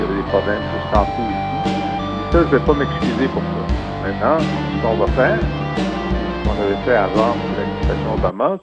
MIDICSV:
0, 0, Header, 1, 5, 480
1, 0, Start_track
1, 0, Tempo, 688073
1, 659, Time_signature, 4, 2, 24, 8
1, 5795, End_track
2, 0, Start_track
2, 0, Title_t, "Lead electric guitar"
2, 0, Program_c, 0, 29
2, 204, Note_on_c, 0, 74, 83
2, 658, Note_off_c, 0, 74, 0
2, 681, Note_on_c, 0, 79, 84
2, 900, Note_off_c, 0, 79, 0
2, 908, Note_on_c, 0, 79, 75
2, 1369, Note_off_c, 0, 79, 0
2, 1390, Note_on_c, 0, 86, 69
2, 1850, Note_off_c, 0, 86, 0
2, 1874, Note_on_c, 0, 86, 86
2, 2099, Note_off_c, 0, 86, 0
2, 3061, Note_on_c, 0, 67, 89
2, 3176, Note_off_c, 0, 67, 0
2, 3179, Note_on_c, 0, 62, 77
2, 3295, Note_off_c, 0, 62, 0
2, 3299, Note_on_c, 0, 67, 70
2, 3415, Note_off_c, 0, 67, 0
2, 3423, Note_on_c, 0, 65, 85
2, 3537, Note_off_c, 0, 65, 0
2, 3546, Note_on_c, 0, 72, 85
2, 3659, Note_off_c, 0, 72, 0
2, 3669, Note_on_c, 0, 65, 75
2, 3780, Note_off_c, 0, 65, 0
2, 3787, Note_on_c, 0, 72, 79
2, 3899, Note_off_c, 0, 72, 0
2, 3910, Note_on_c, 0, 67, 65
2, 4021, Note_off_c, 0, 67, 0
2, 4035, Note_on_c, 0, 74, 85
2, 4143, Note_off_c, 0, 74, 0
2, 4145, Note_on_c, 0, 67, 81
2, 4259, Note_off_c, 0, 67, 0
2, 4287, Note_on_c, 0, 74, 82
2, 4390, Note_off_c, 0, 74, 0
2, 4395, Note_on_c, 0, 72, 83
2, 4504, Note_off_c, 0, 72, 0
2, 4520, Note_on_c, 0, 77, 84
2, 4743, Note_off_c, 0, 77, 0
2, 4764, Note_on_c, 0, 70, 98
2, 5683, Note_off_c, 0, 70, 0
2, 5795, End_track
3, 0, Start_track
3, 0, Title_t, "Overdriven electric guitar"
3, 0, Program_c, 1, 29
3, 0, Note_on_c, 1, 38, 65
3, 0, Note_on_c, 1, 47, 75
3, 157, Note_off_c, 1, 38, 0
3, 158, Note_off_c, 1, 47, 0
3, 176, Note_on_c, 1, 38, 77
3, 179, Note_on_c, 1, 48, 85
3, 394, Note_off_c, 1, 38, 0
3, 395, Note_off_c, 1, 48, 0
3, 422, Note_on_c, 1, 38, 76
3, 426, Note_on_c, 1, 48, 76
3, 637, Note_off_c, 1, 38, 0
3, 639, Note_off_c, 1, 48, 0
3, 656, Note_on_c, 1, 43, 70
3, 662, Note_on_c, 1, 50, 86
3, 873, Note_off_c, 1, 43, 0
3, 877, Note_off_c, 1, 50, 0
3, 895, Note_on_c, 1, 43, 64
3, 895, Note_on_c, 1, 50, 68
3, 1113, Note_off_c, 1, 43, 0
3, 1113, Note_off_c, 1, 50, 0
3, 1132, Note_on_c, 1, 43, 75
3, 1133, Note_on_c, 1, 50, 89
3, 1351, Note_off_c, 1, 43, 0
3, 1352, Note_off_c, 1, 50, 0
3, 1370, Note_on_c, 1, 43, 68
3, 1374, Note_on_c, 1, 50, 75
3, 1590, Note_off_c, 1, 43, 0
3, 1592, Note_off_c, 1, 50, 0
3, 1625, Note_on_c, 1, 43, 76
3, 1630, Note_on_c, 1, 52, 89
3, 1838, Note_off_c, 1, 43, 0
3, 1840, Note_off_c, 1, 52, 0
3, 1862, Note_on_c, 1, 43, 66
3, 1867, Note_on_c, 1, 52, 71
3, 2076, Note_off_c, 1, 43, 0
3, 2079, Note_off_c, 1, 52, 0
3, 2098, Note_on_c, 1, 43, 80
3, 2103, Note_on_c, 1, 53, 85
3, 2314, Note_off_c, 1, 43, 0
3, 2317, Note_off_c, 1, 53, 0
3, 2349, Note_on_c, 1, 43, 74
3, 2351, Note_on_c, 1, 53, 75
3, 2559, Note_off_c, 1, 43, 0
3, 2561, Note_off_c, 1, 53, 0
3, 2593, Note_on_c, 1, 43, 74
3, 2594, Note_on_c, 1, 50, 86
3, 2801, Note_off_c, 1, 43, 0
3, 2802, Note_off_c, 1, 50, 0
3, 2822, Note_on_c, 1, 43, 68
3, 2823, Note_on_c, 1, 50, 82
3, 3036, Note_off_c, 1, 43, 0
3, 3037, Note_off_c, 1, 50, 0
3, 3057, Note_on_c, 1, 43, 81
3, 3059, Note_on_c, 1, 50, 90
3, 3274, Note_off_c, 1, 43, 0
3, 3275, Note_off_c, 1, 50, 0
3, 3307, Note_on_c, 1, 43, 68
3, 3309, Note_on_c, 1, 50, 72
3, 3519, Note_off_c, 1, 43, 0
3, 3520, Note_off_c, 1, 50, 0
3, 3541, Note_on_c, 1, 43, 73
3, 3548, Note_on_c, 1, 52, 80
3, 3756, Note_off_c, 1, 43, 0
3, 3759, Note_off_c, 1, 52, 0
3, 3792, Note_on_c, 1, 43, 61
3, 3794, Note_on_c, 1, 52, 78
3, 4001, Note_off_c, 1, 43, 0
3, 4002, Note_off_c, 1, 52, 0
3, 4017, Note_on_c, 1, 43, 78
3, 4018, Note_on_c, 1, 53, 85
3, 4234, Note_off_c, 1, 43, 0
3, 4234, Note_off_c, 1, 53, 0
3, 4255, Note_on_c, 1, 43, 69
3, 4258, Note_on_c, 1, 53, 85
3, 4473, Note_off_c, 1, 43, 0
3, 4475, Note_off_c, 1, 53, 0
3, 4506, Note_on_c, 1, 50, 89
3, 4507, Note_on_c, 1, 43, 85
3, 4719, Note_off_c, 1, 43, 0
3, 4719, Note_off_c, 1, 50, 0
3, 4739, Note_on_c, 1, 43, 72
3, 4741, Note_on_c, 1, 50, 73
3, 4955, Note_off_c, 1, 43, 0
3, 4956, Note_off_c, 1, 50, 0
3, 4975, Note_on_c, 1, 43, 76
3, 4980, Note_on_c, 1, 50, 89
3, 5193, Note_off_c, 1, 43, 0
3, 5195, Note_off_c, 1, 50, 0
3, 5211, Note_on_c, 1, 43, 62
3, 5217, Note_on_c, 1, 50, 76
3, 5431, Note_off_c, 1, 43, 0
3, 5434, Note_off_c, 1, 50, 0
3, 5449, Note_on_c, 1, 43, 83
3, 5453, Note_on_c, 1, 52, 85
3, 5670, Note_off_c, 1, 43, 0
3, 5672, Note_off_c, 1, 52, 0
3, 5691, Note_on_c, 1, 43, 68
3, 5698, Note_on_c, 1, 52, 72
3, 5795, Note_off_c, 1, 43, 0
3, 5795, Note_off_c, 1, 52, 0
3, 5795, End_track
4, 0, Start_track
4, 0, Title_t, "Fingered electric bass"
4, 0, Program_c, 2, 33
4, 0, Note_on_c, 2, 33, 82
4, 145, Note_off_c, 2, 33, 0
4, 183, Note_on_c, 2, 29, 84
4, 385, Note_off_c, 2, 29, 0
4, 420, Note_on_c, 2, 29, 78
4, 623, Note_off_c, 2, 29, 0
4, 661, Note_on_c, 2, 31, 83
4, 863, Note_off_c, 2, 31, 0
4, 903, Note_on_c, 2, 31, 77
4, 1105, Note_off_c, 2, 31, 0
4, 1135, Note_on_c, 2, 31, 86
4, 1340, Note_off_c, 2, 31, 0
4, 1381, Note_on_c, 2, 31, 81
4, 1583, Note_off_c, 2, 31, 0
4, 1620, Note_on_c, 2, 38, 86
4, 1823, Note_off_c, 2, 38, 0
4, 1855, Note_on_c, 2, 38, 83
4, 2060, Note_off_c, 2, 38, 0
4, 2090, Note_on_c, 2, 40, 80
4, 2297, Note_off_c, 2, 40, 0
4, 2334, Note_on_c, 2, 40, 87
4, 2539, Note_off_c, 2, 40, 0
4, 2572, Note_on_c, 2, 31, 84
4, 2982, Note_off_c, 2, 31, 0
4, 3057, Note_on_c, 2, 38, 83
4, 3261, Note_off_c, 2, 38, 0
4, 3295, Note_on_c, 2, 38, 80
4, 3500, Note_off_c, 2, 38, 0
4, 3535, Note_on_c, 2, 38, 89
4, 3740, Note_off_c, 2, 38, 0
4, 3778, Note_on_c, 2, 38, 82
4, 3981, Note_off_c, 2, 38, 0
4, 4017, Note_on_c, 2, 34, 83
4, 4221, Note_off_c, 2, 34, 0
4, 4256, Note_on_c, 2, 34, 78
4, 4461, Note_off_c, 2, 34, 0
4, 4496, Note_on_c, 2, 31, 84
4, 4701, Note_off_c, 2, 31, 0
4, 4728, Note_on_c, 2, 31, 85
4, 4936, Note_off_c, 2, 31, 0
4, 4978, Note_on_c, 2, 31, 80
4, 5182, Note_off_c, 2, 31, 0
4, 5218, Note_on_c, 2, 31, 81
4, 5422, Note_off_c, 2, 31, 0
4, 5463, Note_on_c, 2, 38, 90
4, 5664, Note_off_c, 2, 38, 0
4, 5700, Note_on_c, 2, 38, 86
4, 5795, Note_off_c, 2, 38, 0
4, 5795, End_track
5, 0, Start_track
5, 0, Title_t, "Drums"
5, 663, Note_on_c, 9, 36, 109
5, 665, Note_on_c, 9, 46, 52
5, 733, Note_off_c, 9, 36, 0
5, 735, Note_off_c, 9, 46, 0
5, 1142, Note_on_c, 9, 46, 49
5, 1153, Note_on_c, 9, 38, 107
5, 1211, Note_off_c, 9, 46, 0
5, 1223, Note_off_c, 9, 38, 0
5, 1616, Note_on_c, 9, 46, 49
5, 1619, Note_on_c, 9, 36, 102
5, 1686, Note_off_c, 9, 46, 0
5, 1689, Note_off_c, 9, 36, 0
5, 1858, Note_on_c, 9, 36, 70
5, 1928, Note_off_c, 9, 36, 0
5, 2095, Note_on_c, 9, 46, 57
5, 2107, Note_on_c, 9, 38, 99
5, 2165, Note_off_c, 9, 46, 0
5, 2177, Note_off_c, 9, 38, 0
5, 2572, Note_on_c, 9, 46, 54
5, 2576, Note_on_c, 9, 36, 106
5, 2642, Note_off_c, 9, 46, 0
5, 2646, Note_off_c, 9, 36, 0
5, 3059, Note_on_c, 9, 46, 53
5, 3071, Note_on_c, 9, 38, 103
5, 3129, Note_off_c, 9, 46, 0
5, 3141, Note_off_c, 9, 38, 0
5, 3535, Note_on_c, 9, 46, 50
5, 3538, Note_on_c, 9, 36, 105
5, 3605, Note_off_c, 9, 46, 0
5, 3608, Note_off_c, 9, 36, 0
5, 3777, Note_on_c, 9, 36, 76
5, 3847, Note_off_c, 9, 36, 0
5, 4013, Note_on_c, 9, 46, 49
5, 4025, Note_on_c, 9, 38, 109
5, 4082, Note_off_c, 9, 46, 0
5, 4094, Note_off_c, 9, 38, 0
5, 4259, Note_on_c, 9, 36, 73
5, 4329, Note_off_c, 9, 36, 0
5, 4494, Note_on_c, 9, 46, 51
5, 4499, Note_on_c, 9, 36, 102
5, 4564, Note_off_c, 9, 46, 0
5, 4569, Note_off_c, 9, 36, 0
5, 4981, Note_on_c, 9, 46, 49
5, 4993, Note_on_c, 9, 38, 104
5, 5051, Note_off_c, 9, 46, 0
5, 5063, Note_off_c, 9, 38, 0
5, 5463, Note_on_c, 9, 36, 107
5, 5465, Note_on_c, 9, 46, 52
5, 5533, Note_off_c, 9, 36, 0
5, 5534, Note_off_c, 9, 46, 0
5, 5702, Note_on_c, 9, 36, 69
5, 5772, Note_off_c, 9, 36, 0
5, 5795, End_track
0, 0, End_of_file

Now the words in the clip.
y avait des problèmes de santé aussi. Il dit ça, je vais pas m'excuser pour ça. Maintenant, ce qu'on va faire, et ce qu'on avait fait avant sous l'administration Obama,